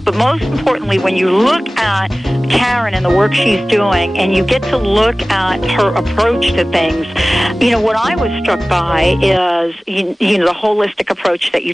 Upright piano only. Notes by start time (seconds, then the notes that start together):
0.41 A3 B3 C#4 D#4 F#4
0.97 G#3 A#3 C4 C#4 F4
1.39 G#3 A#3 C4 C#4 F4
2.24 G#3 A#3 C4 C#4 F4
3.08 G#3 A#3 C4 C#4 D#4 G#4 D#5
3.37 F4 C#5
3.78 D#4 C5
3.92 C4 G#4
4.20 G#3 C4 C#4 D#4 F4 C5
4.34 F4 C#5
4.52 C5
4.62 F4 D5
5.48 G#3 B3 D4 F4
5.62 D4 B4
5.90 D#4 C5
6.33 F3 A#3 C#4 F4 C#5
6.75 F#4 D#5
7.18 D#4 C5
7.32 F#3 A#3 C4 F4
8.03 F#3 A#3 C4 F4
8.17 G#4 F5
8.46 G#4 D#5
8.88 F4 C#5
9.02 C#4 A#4
9.29 F4 C#5